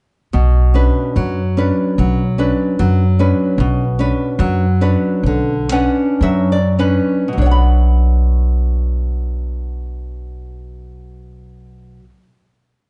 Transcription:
0, 0, Header, 1, 3, 480
1, 0, Start_track
1, 0, Key_signature, 2, "minor"
1, 0, Tempo, 828729
1, 197, Time_signature, 2, 2, 24, 8
1, 1154, Tempo, 801068
1, 2594, Tempo, 846262
1, 3074, Tempo, 975610
1, 3554, Tempo, 1178782
1, 4034, Tempo, 1224490
1, 4994, Tempo, 1244813
1, 6171, End_track
2, 0, Start_track
2, 0, Title_t, "Nylon-string guitar"
2, 0, Program_c, 0, 24
2, 193, Note_on_c, 0, 47, 54
2, 428, Note_on_c, 0, 61, 43
2, 433, Note_on_c, 0, 62, 40
2, 437, Note_on_c, 0, 71, 45
2, 662, Note_off_c, 0, 47, 0
2, 674, Note_on_c, 0, 54, 50
2, 814, Note_off_c, 0, 61, 0
2, 817, Note_off_c, 0, 62, 0
2, 818, Note_off_c, 0, 71, 0
2, 910, Note_on_c, 0, 61, 40
2, 912, Note_on_c, 0, 62, 36
2, 917, Note_on_c, 0, 71, 46
2, 1137, Note_off_c, 0, 54, 0
2, 1152, Note_on_c, 0, 54, 58
2, 1296, Note_off_c, 0, 61, 0
2, 1298, Note_off_c, 0, 62, 0
2, 1301, Note_off_c, 0, 71, 0
2, 1388, Note_on_c, 0, 61, 45
2, 1391, Note_on_c, 0, 62, 40
2, 1395, Note_on_c, 0, 71, 47
2, 1624, Note_off_c, 0, 54, 0
2, 1633, Note_on_c, 0, 54, 59
2, 1775, Note_off_c, 0, 62, 0
2, 1776, Note_off_c, 0, 61, 0
2, 1779, Note_off_c, 0, 71, 0
2, 1873, Note_on_c, 0, 61, 45
2, 1876, Note_on_c, 0, 62, 41
2, 1879, Note_on_c, 0, 71, 47
2, 2095, Note_off_c, 0, 54, 0
2, 2118, Note_on_c, 0, 47, 60
2, 2253, Note_off_c, 0, 61, 0
2, 2255, Note_off_c, 0, 62, 0
2, 2256, Note_off_c, 0, 71, 0
2, 2351, Note_on_c, 0, 61, 50
2, 2353, Note_on_c, 0, 62, 43
2, 2359, Note_on_c, 0, 71, 49
2, 2582, Note_off_c, 0, 47, 0
2, 2595, Note_on_c, 0, 54, 63
2, 2737, Note_off_c, 0, 61, 0
2, 2739, Note_off_c, 0, 62, 0
2, 2742, Note_off_c, 0, 71, 0
2, 2830, Note_on_c, 0, 62, 42
2, 2832, Note_on_c, 0, 61, 44
2, 2834, Note_on_c, 0, 71, 50
2, 3060, Note_off_c, 0, 54, 0
2, 3085, Note_on_c, 0, 50, 53
2, 3213, Note_off_c, 0, 62, 0
2, 3214, Note_off_c, 0, 61, 0
2, 3214, Note_off_c, 0, 71, 0
2, 3306, Note_off_c, 0, 50, 0
2, 3307, Note_on_c, 0, 61, 44
2, 3308, Note_on_c, 0, 62, 41
2, 3310, Note_on_c, 0, 71, 47
2, 3311, Note_on_c, 0, 78, 61
2, 3541, Note_off_c, 0, 78, 0
2, 3557, Note_on_c, 0, 76, 57
2, 3558, Note_on_c, 0, 54, 50
2, 3661, Note_off_c, 0, 76, 0
2, 3677, Note_on_c, 0, 74, 49
2, 3701, Note_off_c, 0, 61, 0
2, 3701, Note_off_c, 0, 62, 0
2, 3702, Note_off_c, 0, 71, 0
2, 3782, Note_off_c, 0, 74, 0
2, 3786, Note_on_c, 0, 61, 39
2, 3788, Note_on_c, 0, 62, 36
2, 3788, Note_on_c, 0, 71, 54
2, 3789, Note_off_c, 0, 71, 0
2, 3789, Note_on_c, 0, 71, 45
2, 3797, Note_off_c, 0, 71, 0
2, 3984, Note_off_c, 0, 61, 0
2, 3985, Note_off_c, 0, 54, 0
2, 3985, Note_off_c, 0, 62, 0
2, 3987, Note_on_c, 0, 47, 41
2, 4006, Note_on_c, 0, 54, 36
2, 4028, Note_on_c, 0, 62, 39
2, 4042, Note_on_c, 0, 73, 37
2, 4059, Note_on_c, 0, 78, 39
2, 4078, Note_off_c, 0, 73, 0
2, 4080, Note_on_c, 0, 83, 44
2, 5821, Note_off_c, 0, 47, 0
2, 5840, Note_off_c, 0, 54, 0
2, 5860, Note_off_c, 0, 62, 0
2, 5890, Note_off_c, 0, 78, 0
2, 5911, Note_off_c, 0, 83, 0
2, 6171, End_track
3, 0, Start_track
3, 0, Title_t, "Upright bass"
3, 0, Program_c, 1, 32
3, 198, Note_on_c, 1, 35, 68
3, 510, Note_off_c, 1, 35, 0
3, 670, Note_on_c, 1, 42, 72
3, 982, Note_off_c, 1, 42, 0
3, 1147, Note_on_c, 1, 35, 77
3, 1465, Note_off_c, 1, 35, 0
3, 1635, Note_on_c, 1, 42, 78
3, 1944, Note_off_c, 1, 42, 0
3, 2105, Note_on_c, 1, 35, 73
3, 2420, Note_off_c, 1, 35, 0
3, 2589, Note_on_c, 1, 42, 82
3, 2903, Note_off_c, 1, 42, 0
3, 3069, Note_on_c, 1, 35, 66
3, 3383, Note_off_c, 1, 35, 0
3, 3549, Note_on_c, 1, 42, 70
3, 3863, Note_off_c, 1, 42, 0
3, 4025, Note_on_c, 1, 35, 64
3, 5858, Note_off_c, 1, 35, 0
3, 6171, End_track
0, 0, End_of_file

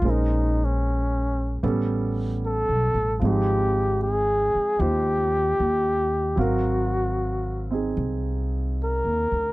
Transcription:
0, 0, Header, 1, 5, 480
1, 0, Start_track
1, 0, Tempo, 791557
1, 21, Time_signature, 4, 2, 24, 8
1, 3861, Tempo, 803213
1, 5749, End_track
2, 0, Start_track
2, 0, Title_t, "Muted trumpet"
2, 0, Program_c, 0, 59
2, 0, Note_on_c, 0, 65, 66
2, 60, Note_on_c, 0, 63, 69
2, 69, Note_off_c, 0, 65, 0
2, 390, Note_on_c, 0, 61, 63
2, 399, Note_off_c, 0, 63, 0
2, 1005, Note_off_c, 0, 61, 0
2, 1491, Note_on_c, 0, 69, 82
2, 1931, Note_off_c, 0, 69, 0
2, 1971, Note_on_c, 0, 67, 79
2, 2412, Note_off_c, 0, 67, 0
2, 2441, Note_on_c, 0, 68, 75
2, 2910, Note_on_c, 0, 67, 80
2, 2919, Note_off_c, 0, 68, 0
2, 3880, Note_on_c, 0, 66, 61
2, 3889, Note_off_c, 0, 67, 0
2, 4674, Note_off_c, 0, 66, 0
2, 5337, Note_on_c, 0, 70, 70
2, 5749, Note_off_c, 0, 70, 0
2, 5749, End_track
3, 0, Start_track
3, 0, Title_t, "Grand piano"
3, 0, Program_c, 1, 0
3, 0, Control_c, 1, 64, 127
3, 26, Note_on_c, 1, 56, 38
3, 28, Control_c, 1, 64, 0
3, 30, Note_on_c, 1, 72, 34
3, 32, Note_on_c, 1, 61, 36
3, 37, Note_on_c, 1, 70, 40
3, 134, Control_c, 1, 64, 127
3, 984, Note_off_c, 1, 61, 0
3, 989, Note_off_c, 1, 56, 0
3, 989, Note_on_c, 1, 55, 47
3, 991, Note_off_c, 1, 72, 0
3, 993, Note_on_c, 1, 59, 41
3, 993, Note_on_c, 1, 61, 41
3, 994, Control_c, 1, 64, 0
3, 995, Note_off_c, 1, 70, 0
3, 997, Note_on_c, 1, 69, 52
3, 1088, Control_c, 1, 64, 127
3, 1938, Note_on_c, 1, 53, 43
3, 1943, Note_off_c, 1, 55, 0
3, 1945, Note_off_c, 1, 59, 0
3, 1945, Note_off_c, 1, 61, 0
3, 1947, Note_off_c, 1, 69, 0
3, 1949, Note_on_c, 1, 60, 36
3, 1950, Control_c, 1, 64, 0
3, 1961, Note_on_c, 1, 63, 39
3, 1970, Note_on_c, 1, 56, 47
3, 2055, Control_c, 1, 64, 127
3, 2894, Note_off_c, 1, 63, 0
3, 2903, Note_on_c, 1, 63, 36
3, 2914, Note_on_c, 1, 65, 35
3, 2920, Note_on_c, 1, 72, 40
3, 3855, Note_off_c, 1, 60, 0
3, 3855, Note_on_c, 1, 54, 42
3, 3857, Note_off_c, 1, 53, 0
3, 3861, Note_off_c, 1, 63, 0
3, 3864, Note_on_c, 1, 60, 42
3, 3866, Note_off_c, 1, 65, 0
3, 3868, Control_c, 1, 64, 0
3, 3869, Note_off_c, 1, 72, 0
3, 3873, Note_off_c, 1, 56, 0
3, 3873, Note_on_c, 1, 77, 42
3, 3884, Note_on_c, 1, 70, 48
3, 3975, Control_c, 1, 64, 127
3, 4652, Note_off_c, 1, 60, 0
3, 4661, Note_on_c, 1, 60, 36
3, 4669, Note_on_c, 1, 63, 34
3, 4677, Note_on_c, 1, 68, 38
3, 5749, Note_off_c, 1, 54, 0
3, 5749, Note_off_c, 1, 60, 0
3, 5749, Note_off_c, 1, 63, 0
3, 5749, Note_off_c, 1, 68, 0
3, 5749, Note_off_c, 1, 70, 0
3, 5749, Note_off_c, 1, 77, 0
3, 5749, End_track
4, 0, Start_track
4, 0, Title_t, "Upright bass"
4, 0, Program_c, 2, 32
4, 11, Note_on_c, 2, 34, 63
4, 958, Note_off_c, 2, 34, 0
4, 991, Note_on_c, 2, 33, 70
4, 1602, Note_off_c, 2, 33, 0
4, 1630, Note_on_c, 2, 35, 45
4, 1775, Note_off_c, 2, 35, 0
4, 1783, Note_on_c, 2, 33, 52
4, 1931, Note_off_c, 2, 33, 0
4, 1949, Note_on_c, 2, 32, 66
4, 2730, Note_off_c, 2, 32, 0
4, 2908, Note_on_c, 2, 39, 68
4, 3359, Note_off_c, 2, 39, 0
4, 3394, Note_on_c, 2, 39, 56
4, 3842, Note_off_c, 2, 39, 0
4, 3864, Note_on_c, 2, 32, 66
4, 4791, Note_off_c, 2, 32, 0
4, 4818, Note_on_c, 2, 36, 63
4, 5435, Note_off_c, 2, 36, 0
4, 5461, Note_on_c, 2, 39, 42
4, 5610, Note_off_c, 2, 39, 0
4, 5623, Note_on_c, 2, 38, 49
4, 5749, Note_off_c, 2, 38, 0
4, 5749, End_track
5, 0, Start_track
5, 0, Title_t, "Muted upright bass strokes"
5, 2758, Note_on_c, 9, 29, 30
5, 2818, Note_off_c, 9, 29, 0
5, 5749, End_track
0, 0, End_of_file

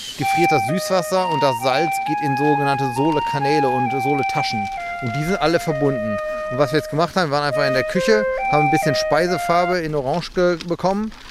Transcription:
0, 0, Header, 1, 2, 480
1, 0, Start_track
1, 0, Key_signature, -3, "major"
1, 0, Tempo, 914634
1, 112, Time_signature, 4, 2, 24, 8
1, 3471, Tempo, 887574
1, 5156, End_track
2, 0, Start_track
2, 0, Title_t, "Flute"
2, 0, Program_c, 0, 73
2, 112, Note_on_c, 0, 79, 75
2, 359, Note_on_c, 0, 75, 65
2, 366, Note_off_c, 0, 79, 0
2, 599, Note_off_c, 0, 75, 0
2, 602, Note_on_c, 0, 82, 74
2, 836, Note_off_c, 0, 82, 0
2, 840, Note_on_c, 0, 79, 71
2, 1080, Note_on_c, 0, 80, 80
2, 1088, Note_off_c, 0, 79, 0
2, 1553, Note_on_c, 0, 82, 72
2, 1561, Note_off_c, 0, 80, 0
2, 1781, Note_off_c, 0, 82, 0
2, 1784, Note_on_c, 0, 80, 76
2, 2024, Note_on_c, 0, 79, 83
2, 2032, Note_off_c, 0, 80, 0
2, 2504, Note_on_c, 0, 77, 72
2, 2512, Note_off_c, 0, 79, 0
2, 2985, Note_on_c, 0, 75, 75
2, 2993, Note_off_c, 0, 77, 0
2, 3711, Note_off_c, 0, 75, 0
2, 3952, Note_on_c, 0, 75, 83
2, 4174, Note_off_c, 0, 75, 0
2, 4189, Note_on_c, 0, 72, 76
2, 4425, Note_on_c, 0, 79, 87
2, 4433, Note_off_c, 0, 72, 0
2, 4665, Note_on_c, 0, 75, 76
2, 4673, Note_off_c, 0, 79, 0
2, 4898, Note_off_c, 0, 75, 0
2, 4901, Note_on_c, 0, 77, 89
2, 5156, Note_off_c, 0, 77, 0
2, 5156, End_track
0, 0, End_of_file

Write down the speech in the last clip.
gefriert das Süßwasser und das Salz geht in sogenannte Sohlekanäle und Sohletaschen. Und die sind alle verbunden. Und was wir jetzt gemacht haben, wir waren einfach in der Küche, haben ein bisschen Speisefarbe in Orange bekommen